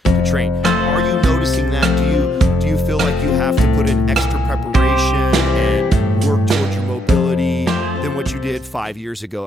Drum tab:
HH |x---x---x-x-x---|x---x---x-x-x---|x---x---x-x-x---|x---x---x-x-x---|
SD |----r-------r---|----r-------r---|----o-------o---|----o-------o-oo|
BD |o-------o-------|o-------o-------|o-------o-------|o-------o-------|